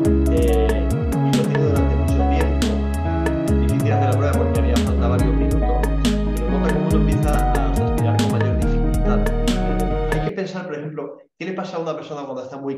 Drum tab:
HH |x---x-xxxx--x---x---x-----x-----|x-----x-----x---x-----x-----x---|x---x-x-----x---x---x-----x-----|x-----x-----x---x-----x-----x---|
SD |------------r-----------o---r---|------------r---o-----------r---|------------------------o-------|------------r---o-----------r---|

HH |x---x-xxxx--x---x---x-----x-----|x-----x-----x---x-----x-----x---|
SD |------------r-----------o---r---|------------r---o-----------r---|